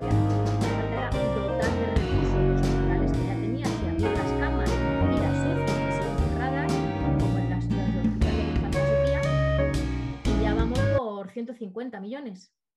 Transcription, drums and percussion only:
0.10 kick soft
0.10 open hi-hat soft
0.28 snare soft
0.45 snare soft
0.61 snare medium
0.61 closed hi-hat medium
1.12 kick soft
1.12 open hi-hat soft
1.62 snare medium
1.62 closed hi-hat medium
1.96 kick medium
1.96 crash medium
2.63 snare medium
2.63 closed hi-hat medium
3.14 kick soft
3.14 open hi-hat soft
3.64 snare medium
3.64 closed hi-hat medium
3.99 open hi-hat soft
4.15 kick soft
4.15 open hi-hat soft
4.66 snare medium
4.66 closed hi-hat medium
5.17 kick soft
5.17 open hi-hat soft
5.67 snare medium
5.67 closed hi-hat medium
6.01 open hi-hat soft
6.18 kick soft
6.18 open hi-hat soft
6.69 snare medium
6.69 closed hi-hat medium
7.19 kick soft
7.19 open hi-hat soft
7.70 high tom medium
7.88 high tom medium
8.04 high tom medium
8.21 kick medium
8.21 crash medium
8.56 kick medium
8.72 kick soft
8.72 hi-hat pedal medium
8.72 ride medium
9.07 ride soft
9.23 kick soft
9.23 ride medium
9.74 kick soft
9.74 hi-hat pedal medium
9.74 ride medium
10.25 kick soft
10.25 snare soft
10.25 ride medium
10.59 kick medium
10.75 kick soft
10.75 hi-hat pedal medium
10.75 ride medium

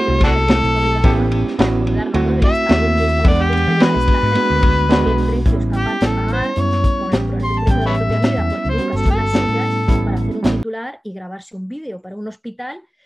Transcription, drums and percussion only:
0.21 kick medium
0.21 snare soft
0.21 ride bell medium
0.37 snare soft
0.48 snare loud
0.48 ride bell medium
0.76 open hi-hat medium
1.04 kick loud
1.04 ride bell medium
1.32 ride bell medium
1.48 snare soft
1.59 snare loud
1.59 ride bell medium
1.87 ride bell medium
2.14 ride bell medium
2.42 kick medium
2.42 ride bell medium
2.69 snare loud
2.69 ride bell medium
2.97 open hi-hat medium
3.25 kick loud
3.25 ride bell medium
3.53 ride bell medium
3.80 snare loud
3.80 ride bell medium
4.08 kick medium
4.08 ride bell medium
4.35 ride bell medium
4.63 kick medium
4.63 ride bell medium
4.91 snare loud
4.91 ride bell medium
5.18 open hi-hat medium
5.46 kick loud
5.46 closed hi-hat medium
5.73 closed hi-hat medium
5.88 closed hi-hat soft
6.01 snare loud
6.01 closed hi-hat medium
6.28 closed hi-hat medium
6.43 closed hi-hat soft
6.56 closed hi-hat medium
6.71 snare soft
6.71 closed hi-hat soft
6.84 kick medium
6.84 closed hi-hat medium
7.12 snare loud
7.12 closed hi-hat medium
7.40 open hi-hat medium
7.54 closed hi-hat soft
7.67 kick loud
7.67 closed hi-hat medium
7.82 closed hi-hat soft
7.95 closed hi-hat medium
8.09 snare soft
8.09 closed hi-hat soft
8.22 snare loud
8.22 closed hi-hat medium
8.37 closed hi-hat soft
8.50 snare soft
8.50 closed hi-hat medium
8.65 closed hi-hat soft
8.78 closed hi-hat medium
8.92 closed hi-hat soft
9.05 kick medium
9.05 closed hi-hat medium
9.33 snare loud
9.33 closed hi-hat medium
9.48 closed hi-hat soft
9.61 open hi-hat medium
9.88 kick loud
9.88 closed hi-hat medium
10.16 closed hi-hat medium
10.31 closed hi-hat soft
10.44 snare loud
10.44 closed hi-hat medium

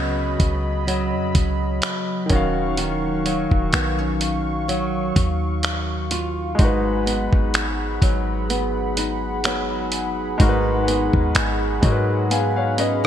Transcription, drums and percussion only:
0.40 kick medium
0.40 closed hi-hat medium
0.88 closed hi-hat medium
1.35 kick medium
1.35 closed hi-hat medium
1.82 finger snap loud
1.82 closed hi-hat medium
2.30 kick loud
2.30 closed hi-hat medium
2.77 closed hi-hat medium
3.26 closed hi-hat medium
3.51 kick medium
3.73 finger snap loud
3.73 closed hi-hat medium
4.21 closed hi-hat medium
4.69 closed hi-hat medium
5.16 kick medium
5.16 closed hi-hat medium
5.63 finger snap loud
5.63 closed hi-hat medium
6.11 closed hi-hat medium
6.59 kick loud
6.59 closed hi-hat medium
7.07 closed hi-hat medium
7.33 kick medium
7.54 finger snap loud
7.54 closed hi-hat medium
8.02 kick medium
8.02 closed hi-hat medium
8.50 closed hi-hat medium
8.97 closed hi-hat medium
9.44 finger snap loud
9.44 closed hi-hat medium
9.92 closed hi-hat medium
10.40 kick loud
10.40 closed hi-hat medium
10.88 closed hi-hat medium
11.13 kick medium
11.35 finger snap loud
11.35 closed hi-hat medium
11.83 kick medium
11.83 closed hi-hat medium
12.31 closed hi-hat medium
12.78 closed hi-hat medium

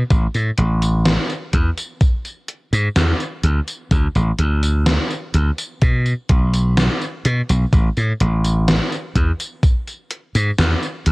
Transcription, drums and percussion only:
0.10 kick loud
0.10 closed hi-hat soft
0.10 tambourine soft
0.34 closed hi-hat soft
0.34 tambourine soft
0.58 closed hi-hat medium
0.82 closed hi-hat medium
0.82 tambourine medium
1.05 snare loud
1.05 closed hi-hat soft
1.05 tambourine soft
1.30 closed hi-hat soft
1.30 tambourine soft
1.53 kick medium
1.53 closed hi-hat medium
1.77 closed hi-hat medium
1.77 tambourine medium
2.01 kick loud
2.01 closed hi-hat medium
2.01 tambourine soft
2.25 closed hi-hat soft
2.25 tambourine soft
2.48 closed hi-hat medium
2.73 closed hi-hat medium
2.73 tambourine medium
2.96 snare loud
2.96 closed hi-hat soft
2.96 tambourine soft
3.20 closed hi-hat soft
3.20 tambourine soft
3.44 closed hi-hat medium
3.68 closed hi-hat medium
3.68 tambourine medium
3.91 kick loud
3.91 closed hi-hat soft
3.91 tambourine soft
4.15 closed hi-hat soft
4.15 tambourine soft
4.39 closed hi-hat medium
4.63 closed hi-hat medium
4.63 tambourine medium
4.86 snare loud
4.86 closed hi-hat soft
4.86 tambourine soft
5.10 closed hi-hat soft
5.10 tambourine soft
5.34 closed hi-hat medium
5.58 closed hi-hat soft
5.58 tambourine medium
5.81 kick loud
5.81 closed hi-hat medium
5.81 tambourine soft
6.06 closed hi-hat soft
6.06 tambourine soft
6.29 kick loud
6.29 closed hi-hat medium
6.54 closed hi-hat medium
6.54 tambourine medium
6.77 snare loud
6.77 closed hi-hat soft
6.77 tambourine soft
7.01 closed hi-hat soft
7.01 tambourine soft
7.25 closed hi-hat medium
7.49 closed hi-hat medium
7.49 tambourine medium
7.73 kick loud
7.73 closed hi-hat medium
7.73 tambourine soft
7.97 closed hi-hat soft
7.97 tambourine soft
8.20 closed hi-hat medium
8.45 closed hi-hat medium
8.45 tambourine medium
8.68 snare loud
8.68 closed hi-hat soft
8.68 tambourine soft
8.92 closed hi-hat soft
8.92 tambourine soft
9.16 kick medium
9.16 closed hi-hat medium
9.40 closed hi-hat medium
9.40 tambourine medium
9.63 kick loud
9.63 closed hi-hat medium
9.63 tambourine soft
9.88 closed hi-hat soft
9.88 tambourine soft
10.11 closed hi-hat medium
10.35 closed hi-hat medium
10.35 tambourine medium
10.59 snare loud
10.59 closed hi-hat medium
10.59 tambourine soft
10.83 closed hi-hat soft
10.83 tambourine soft
11.06 closed hi-hat medium

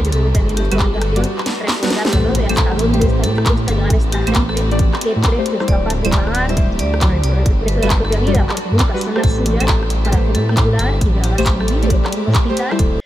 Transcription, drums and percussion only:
0.05 closed hi-hat medium
0.12 open hi-hat medium
0.35 kick loud
0.35 closed hi-hat medium
0.49 closed hi-hat soft
0.57 open hi-hat loud
0.72 cross-stick soft
0.72 closed hi-hat medium
0.72 claves medium
0.79 kick loud
0.79 clap loud
1.02 cross-stick medium
1.02 open hi-hat medium
1.16 closed hi-hat medium
1.24 closed hi-hat medium
1.38 clap medium
1.46 snare medium
1.46 open hi-hat loud
1.68 snare medium
1.68 clap loud
1.83 snare medium
1.83 closed hi-hat medium
1.90 snare medium
1.90 open hi-hat medium
2.05 snare medium
2.12 kick loud
2.12 closed hi-hat medium
2.35 open hi-hat loud
2.49 closed hi-hat medium
2.49 claves medium
2.57 kick loud
2.57 clap loud
2.57 closed hi-hat medium
2.72 cross-stick medium
2.79 open hi-hat loud
2.94 closed hi-hat soft
3.01 kick loud
3.01 closed hi-hat medium
3.24 open hi-hat loud
3.38 cross-stick medium
3.46 kick loud
3.46 clap loud
3.46 closed hi-hat medium
3.68 open hi-hat loud
3.90 kick loud
3.90 closed hi-hat medium
4.12 open hi-hat loud
4.27 closed hi-hat medium
4.27 claves medium
4.35 kick loud
4.35 clap loud
4.35 closed hi-hat medium
4.49 cross-stick medium
4.57 open hi-hat loud
4.71 closed hi-hat soft
4.79 kick loud
4.79 closed hi-hat medium
4.94 cross-stick medium
4.94 clap medium
5.01 open hi-hat loud
5.24 kick loud
5.24 clap loud
5.24 closed hi-hat medium
5.46 open hi-hat loud
5.60 cross-stick medium
5.68 kick loud
5.68 closed hi-hat medium
5.90 open hi-hat loud
6.05 closed hi-hat medium
6.05 claves medium
6.12 kick loud
6.12 clap loud
6.12 closed hi-hat medium
6.27 cross-stick medium
6.35 open hi-hat loud
6.49 closed hi-hat soft
6.57 kick loud
6.57 closed hi-hat medium
6.79 open hi-hat loud
6.94 cross-stick medium
7.01 kick loud
7.01 clap loud
7.01 closed hi-hat medium
7.24 open hi-hat loud
7.46 kick loud
7.46 closed hi-hat medium
7.68 open hi-hat loud
7.83 closed hi-hat medium
7.83 claves medium
7.90 kick loud
7.90 clap loud
7.90 closed hi-hat medium
8.05 cross-stick soft
8.12 open hi-hat loud
8.27 closed hi-hat soft
8.35 kick loud
8.35 closed hi-hat medium
8.49 cross-stick medium
8.49 clap medium
8.57 open hi-hat loud
8.79 kick loud
8.79 clap loud
8.79 closed hi-hat medium
9.01 open hi-hat loud
9.16 cross-stick medium
9.23 kick loud
9.23 closed hi-hat medium
9.46 open hi-hat loud
9.60 closed hi-hat medium
9.60 claves medium
9.68 kick loud
9.68 clap loud
9.68 closed hi-hat medium
9.83 cross-stick soft
9.90 open hi-hat loud
10.05 closed hi-hat soft
10.12 kick loud
10.12 closed hi-hat medium
10.35 open hi-hat loud
10.49 cross-stick medium
10.57 kick loud
10.57 clap loud
10.57 closed hi-hat medium
10.79 open hi-hat loud
11.01 kick loud
11.01 closed hi-hat medium
11.24 open hi-hat loud
11.38 closed hi-hat medium
11.38 claves medium
11.46 kick loud
11.46 clap loud
11.46 closed hi-hat medium
11.60 cross-stick soft
11.68 open hi-hat loud
11.83 closed hi-hat soft
11.90 kick loud
11.90 closed hi-hat medium
12.05 cross-stick medium
12.05 clap medium
12.12 open hi-hat loud
12.35 kick loud
12.35 clap loud
12.35 closed hi-hat medium
12.57 open hi-hat loud
12.71 cross-stick medium
12.79 kick loud
12.79 closed hi-hat medium

